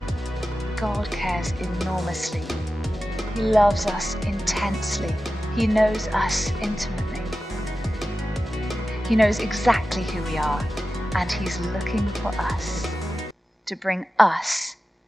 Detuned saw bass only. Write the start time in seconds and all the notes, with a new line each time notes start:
0.08 B1
0.43 B1
1.29 A1
1.81 D#2
2.84 F#1
3.19 F#1
4.05 E1
4.57 C#2
5.60 F#1
5.95 F#1
6.81 E1
7.50 F#1
8.36 B1
8.70 B1
9.57 A1
10.08 F#1
11.12 B1
11.46 B1
12.06 A#1
12.32 A1
12.84 D#2